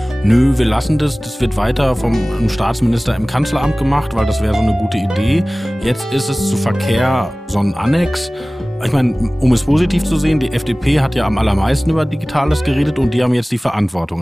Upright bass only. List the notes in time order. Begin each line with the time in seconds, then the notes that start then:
Already playing: C2
0.30 B1
0.85 A1
1.20 muted upright bass stroke
1.40 F#1
1.96 G#1
2.51 A1
3.06 B1
3.62 A1
4.17 C#2
4.72 F#2
5.27 G2
5.82 A2
6.37 G2
6.93 F#2
7.28 muted upright bass stroke
7.48 E2
8.03 D2
8.60 A1
9.15 F#1
9.71 G1
10.25 A1
10.81 B1
11.37 C2
11.92 A1
12.27 muted upright bass stroke
12.47 D2
13.03 A2